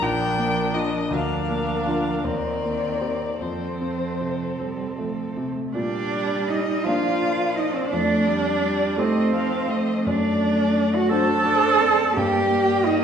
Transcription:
0.00 1.08 A#1 medium
0.00 1.09 F3 medium
0.00 1.10 D4 medium
0.00 1.09 A#4 soft
0.00 0.75 G5 medium
0.37 0.96 A#3 soft
0.73 1.07 D4 soft
0.73 1.07 F4 soft
0.73 1.14 D#5 medium
1.10 2.21 D2 medium
1.10 2.22 F3 soft
1.10 2.25 D4 soft
1.10 2.23 A#4 soft
1.10 2.26 F5 medium
1.48 2.10 A#3 soft
1.86 2.21 D4 soft
1.86 2.21 F4 soft
2.24 3.37 D#2 soft
2.24 3.39 D#3 soft
2.24 3.40 C4 soft
2.24 3.39 A#4 soft
2.24 3.42 D5 medium
2.64 3.25 A#3 soft
3.01 3.37 C4 soft
3.01 3.37 G4 soft
3.41 5.70 F2 soft
3.41 4.48 F3 soft
3.41 5.49 C4 soft
3.41 5.50 A4 soft
3.41 4.58 C5 soft
3.80 4.43 C4 soft
4.21 4.82 C3 soft
4.58 5.00 G3 soft
4.58 5.21 C4 soft
4.98 5.40 F3 soft
4.98 5.60 A3 soft
5.37 5.74 C3 soft
5.37 5.75 A3 soft
5.75 6.82 A#2 medium
5.75 6.86 G3 medium
5.75 6.49 D4 medium
5.75 8.94 D5 medium
5.75 6.51 D5 medium
6.48 6.85 D#4 medium
6.48 6.88 D#5 medium
6.83 7.90 F3 soft
6.83 7.88 A#3 soft
6.83 7.88 D4 soft
6.83 7.57 F4 medium
6.83 7.89 A#4 soft
6.83 7.59 F5 medium
7.56 7.76 D#4 medium
7.56 7.78 D#5 medium
7.75 7.89 C4 medium
7.75 7.96 C5 medium
7.90 8.95 F2 medium
7.90 8.28 A3 medium
7.90 9.00 D4 medium
7.94 9.02 D5 medium
8.26 8.62 G3 medium
8.63 8.98 G3 medium
8.96 9.34 A3 medium
8.96 10.02 A3 soft
8.96 10.06 C4 medium
8.96 10.02 D#4 soft
8.96 10.03 G4 soft
8.96 9.32 D#5 medium
9.00 10.08 C5 medium
9.33 9.70 F3 medium
9.33 9.72 F5 medium
9.69 11.13 A3 medium
9.69 10.07 D#5 medium
10.06 11.08 F#2 soft
10.06 10.97 D4 medium
10.06 11.10 D5 medium
10.06 10.94 D5 medium
10.95 11.11 F#4 medium
10.95 11.11 F#5 medium
11.09 11.46 F#3 medium
11.09 12.12 A3 soft
11.09 12.12 D4 soft
11.09 12.15 A4 medium
11.09 11.44 C5 medium
11.09 12.13 C5 soft
11.09 12.19 A5 medium
11.44 11.81 D4 medium
11.44 11.83 C5 medium
11.79 12.14 C4 medium
11.79 12.16 D5 medium
12.15 13.04 G2 medium
12.15 13.04 A#3 medium
12.15 12.86 G4 medium
12.15 13.04 D5 medium
12.15 12.89 G5 medium
12.85 13.04 D#4 medium
12.85 13.04 D#5 medium

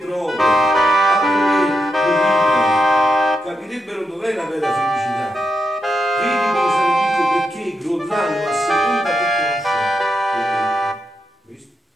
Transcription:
0.28 0.37 B4 loud
0.38 0.93 D#4 medium
0.38 0.73 G4 medium
0.38 0.71 C5 loud
0.74 1.21 G4 medium
0.74 1.21 B4 medium
0.74 1.23 D5 loud
1.22 1.89 D4 medium
1.22 1.89 G4 medium
1.22 1.66 B4 loud
1.70 1.91 B4 medium
1.93 3.35 D#4 medium
1.93 3.34 G4 medium
1.93 3.34 C5 loud
4.38 4.48 B4 medium
4.62 5.32 G4 medium
4.62 5.29 D5 medium
5.34 5.78 G4 medium
5.34 5.78 D#5 medium
5.83 6.73 G#4 medium
5.83 6.53 C5 medium
5.83 6.50 F5 medium
6.54 7.45 C5 medium
6.54 7.45 G5 loud
7.99 8.04 D5 medium
8.10 9.00 G#4 medium
8.10 8.46 D#5 medium
8.47 8.69 F5 medium
8.69 9.03 D5 medium
8.69 9.02 G5 loud
9.05 9.59 D5 medium
9.05 9.59 F5 medium
9.05 9.59 G#5 loud
9.64 9.98 B4 medium
9.64 9.98 D5 medium
9.64 10.00 G5 loud
10.00 10.91 G4 medium
10.00 10.91 B4 medium
10.00 10.91 D5 medium

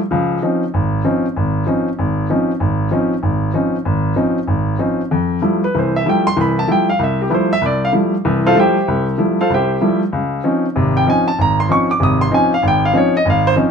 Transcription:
0.11 0.37 C#2 medium
0.11 0.37 F3 medium
0.42 0.62 F3 soft
0.42 0.63 C4 soft
0.42 0.63 C#4 soft
0.42 0.63 D#4 medium
0.74 1.00 G#1 medium
1.04 1.25 F3 medium
1.04 1.25 C4 soft
1.04 1.25 C#4 soft
1.04 1.25 D#4 medium
1.36 1.63 G#1 medium
1.66 1.87 F3 soft
1.66 1.87 C4 soft
1.66 1.88 C#4 soft
1.66 1.88 D#4 medium
1.99 2.25 G#1 medium
2.30 2.50 F3 medium
2.30 2.50 C4 soft
2.30 2.51 C#4 soft
2.30 2.51 D#4 medium
2.60 2.87 G#1 medium
2.91 3.12 F3 medium
2.91 3.13 C4 soft
2.91 3.13 C#4 soft
2.91 3.13 D#4 medium
3.23 3.50 G#1 medium
3.54 3.75 F3 soft
3.54 3.75 C4 soft
3.54 3.75 C#4 soft
3.54 3.75 D#4 medium
3.85 4.12 G#1 medium
4.16 4.37 F3 medium
4.16 4.38 C4 soft
4.16 4.38 C#4 soft
4.16 4.38 D#4 medium
4.48 4.75 G#1 medium
4.79 5.00 F3 soft
4.79 5.00 C4 soft
4.79 5.00 C#4 soft
4.79 5.01 D#4 medium
5.11 5.38 F2 medium
5.42 5.63 F3 medium
5.42 5.63 G3 soft
5.42 5.63 A3 soft
5.42 5.63 E4 medium
5.64 5.74 B4 medium
5.74 6.01 C2 medium
5.74 6.01 E3 medium
5.79 5.95 C5 medium
5.96 6.06 E5 medium
6.06 6.26 F3 medium
6.06 6.26 G3 medium
6.06 6.26 A3 medium
6.06 6.27 E4 medium
6.06 6.26 G5 medium
6.27 6.37 C6 loud
6.36 6.63 C2 medium
6.36 6.63 E3 medium
6.41 6.58 B5 medium
6.59 6.69 A5 medium
6.67 6.88 F3 medium
6.67 6.89 G3 soft
6.67 6.89 A3 soft
6.67 6.89 E4 medium
6.72 6.89 G5 medium
6.89 6.99 F5 medium
6.99 7.26 C2 medium
7.04 7.20 E5 medium
7.22 7.31 G4 medium
7.30 7.51 F3 medium
7.30 7.51 G3 medium
7.30 7.51 A3 soft
7.30 7.51 E4 medium
7.30 7.32 B4 medium
7.34 7.51 C5 medium
7.53 7.62 E5 loud
7.61 7.88 C2 medium
7.66 7.83 D5 medium
7.85 7.90 F5 medium
7.92 8.13 F3 medium
7.92 8.14 G3 soft
7.92 8.14 A3 soft
7.92 8.14 E4 medium
8.25 8.51 C2 medium
8.25 8.51 E3 medium
8.46 8.56 F4 medium
8.46 8.56 A4 medium
8.46 8.56 C5 medium
8.46 8.56 F5 medium
8.55 8.76 F3 medium
8.55 8.76 G3 soft
8.55 8.77 A3 medium
8.55 8.77 E4 medium
8.59 9.05 G4 medium
8.59 9.05 C5 medium
8.59 9.05 E5 medium
8.59 9.05 G5 medium
8.88 9.14 C2 medium
9.18 9.39 F3 medium
9.18 9.39 G3 soft
9.18 9.39 A3 soft
9.18 9.39 E4 medium
9.41 9.50 F4 medium
9.41 9.50 A4 medium
9.41 9.51 C5 medium
9.41 9.50 F5 medium
9.50 9.76 C2 medium
9.54 9.99 G4 medium
9.54 9.99 C5 medium
9.54 9.99 E5 medium
9.54 9.99 G5 medium
9.81 10.02 F3 medium
9.81 10.02 G3 medium
9.81 10.02 A3 soft
9.81 10.02 E4 medium
10.12 10.39 C#2 medium
10.44 10.64 F3 medium
10.44 10.64 C4 medium
10.44 10.65 C#4 soft
10.44 10.65 D#4 medium
10.76 11.02 G#1 medium
10.76 11.02 C3 medium
10.97 11.07 G5 medium
11.07 11.27 F3 medium
11.07 11.27 C4 soft
11.07 11.28 C#4 soft
11.07 11.28 D#4 medium
11.07 11.27 G#5 medium
11.28 11.38 A5 medium
11.39 11.65 G#1 medium
11.39 11.58 A#5 medium
11.60 11.69 C6 medium
11.69 11.89 F3 medium
11.69 11.89 C4 soft
11.69 11.90 C#4 soft
11.69 11.90 D#4 medium
11.69 11.89 C#6 medium
11.91 12.01 D6 medium
12.00 12.27 G#1 medium
12.00 12.27 C3 medium
12.00 12.21 D#6 medium
12.21 12.31 C6 medium
12.32 12.52 F3 medium
12.32 12.52 C4 medium
12.32 12.52 C#4 medium
12.32 12.52 D#4 medium
12.32 12.52 G#5 medium
12.54 12.63 F5 medium
12.63 12.89 G#1 medium
12.68 12.84 G5 medium
12.85 12.95 F5 medium
12.93 13.14 F3 medium
12.93 13.14 C4 soft
12.93 13.14 C#4 medium
12.93 13.15 D#4 medium
12.97 13.15 C#5 medium
13.17 13.26 D#5 medium
13.25 13.52 G#1 medium
13.30 13.47 F5 medium
13.47 13.53 C5 loud
13.56 13.71 F3 medium
13.56 13.71 C4 soft
13.56 13.71 C#4 medium
13.56 13.71 D#4 medium

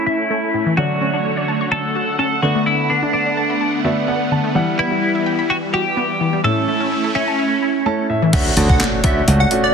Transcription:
0.00 0.73 A3 medium
0.00 2.39 A3 medium
0.00 0.74 C#4 medium
0.00 0.75 C#4 medium
0.00 0.74 E4 medium
0.00 0.75 E4 medium
0.06 0.73 E4 medium
0.06 0.15 E4 medium
0.30 0.39 A3 medium
0.54 0.63 A2 medium
0.66 0.74 E3 medium
0.77 2.41 D3 medium
0.77 0.86 D3 medium
0.77 2.39 F#3 medium
0.77 2.39 C#4 medium
0.77 2.40 D4 medium
0.77 1.71 F#4 medium
0.77 2.41 C#5 medium
0.77 6.40 F#5 medium
1.01 1.10 C#4 medium
1.13 1.21 D4 medium
1.37 1.45 D5 medium
1.48 1.57 A5 loud
1.61 1.69 C#6 medium
1.72 2.16 A4 medium
1.72 1.81 A5 medium
1.96 2.04 F#4 medium
2.19 2.28 C#4 medium
2.19 2.42 A4 medium
2.42 3.81 D3 medium
2.42 2.51 D3 medium
2.42 4.53 D3 medium
2.42 3.81 A3 medium
2.42 4.53 A3 medium
2.42 3.82 B3 medium
2.42 6.40 B3 medium
2.42 3.82 D4 medium
2.42 2.66 F#4 medium
2.55 2.63 A3 medium
2.66 2.75 D3 medium
2.66 2.91 E4 medium
2.90 2.99 B3 medium
2.90 3.12 D4 medium
3.03 3.10 D4 medium
3.13 3.80 D4 medium
3.26 3.34 D5 medium
3.37 3.46 A5 loud
3.50 3.57 B5 medium
3.61 3.70 A5 medium
3.84 4.55 D3 medium
3.84 4.55 A3 medium
3.84 4.55 B3 medium
3.84 4.55 D4 medium
3.84 3.93 F#4 medium
3.84 4.06 E5 medium
4.08 4.17 B3 medium
4.08 4.30 F#5 medium
4.31 4.40 D3 medium
4.31 4.54 A5 medium
4.44 4.52 A3 medium
4.55 4.64 E3 medium
4.55 6.42 E3 medium
4.55 6.40 G3 medium
4.55 6.42 G3 medium
4.55 6.41 E4 medium
4.55 6.41 F#5 medium
4.79 4.88 B3 medium
4.79 5.52 E4 medium
4.92 4.99 E4 medium
5.15 5.23 E5 medium
5.26 5.35 G5 medium
5.39 5.46 B5 medium
5.50 5.56 F#4 medium
5.50 5.58 G5 medium
5.73 5.82 F#4 medium
5.73 6.40 G4 medium
5.97 6.06 B3 medium
6.21 6.29 E3 medium
6.33 6.41 G3 medium
6.44 6.53 A2 medium
6.44 7.83 A3 medium
6.44 8.31 A3 medium
6.44 8.31 C#4 medium
6.44 7.83 C#4 medium
6.44 8.31 E4 medium
6.44 7.83 E4 medium
6.44 7.11 A4 loud
6.68 6.77 A3 medium
6.80 6.88 C#4 medium
7.04 7.12 A4 medium
7.15 8.06 C#4 medium
7.15 7.24 E5 loud
7.28 7.35 A5 medium
7.39 7.48 E5 medium
7.62 7.71 E4 medium
7.86 8.31 A3 medium
7.86 7.95 A3 medium
7.86 8.32 C#4 medium
7.86 8.33 E4 medium
7.86 8.08 A5 medium
8.10 8.18 A2 medium
8.10 8.32 E5 medium
8.22 8.30 E3 medium
8.33 8.49 D2 loud
8.33 8.52 A3 loud
8.33 8.52 C#4 loud
8.33 8.52 D4 medium
8.33 8.52 F#4 loud
8.33 8.44 E5 loud
8.33 kick loud
8.33 closed hi-hat loud
8.33 crash loud
8.33 impact medium
8.56 8.81 D2 loud
8.56 8.75 A3 medium
8.56 8.75 C#4 medium
8.56 8.75 D4 medium
8.56 8.75 F#4 medium
8.56 closed hi-hat medium
8.69 8.79 F#5 medium
8.69 kick loud
8.80 8.99 A3 medium
8.80 8.99 C#4 medium
8.80 8.99 D4 medium
8.80 8.99 F#4 medium
8.80 snare medium
8.80 clap loud
8.80 closed hi-hat medium
9.04 9.20 D2 medium
9.04 9.22 A3 loud
9.04 9.22 C#4 medium
9.04 9.23 D4 medium
9.04 9.23 F#4 loud
9.04 9.24 E5 medium
9.04 kick loud
9.04 closed hi-hat medium
9.27 9.44 C#2 loud
9.27 9.46 A3 medium
9.27 9.46 C#4 medium
9.27 9.46 D4 medium
9.27 9.46 F#4 medium
9.27 closed hi-hat loud
9.40 9.50 F#5 medium
9.51 9.70 A3 medium
9.51 9.70 C#4 medium
9.51 9.70 D4 medium
9.51 9.70 F#4 medium
9.51 closed hi-hat medium
9.64 9.73 D5 medium

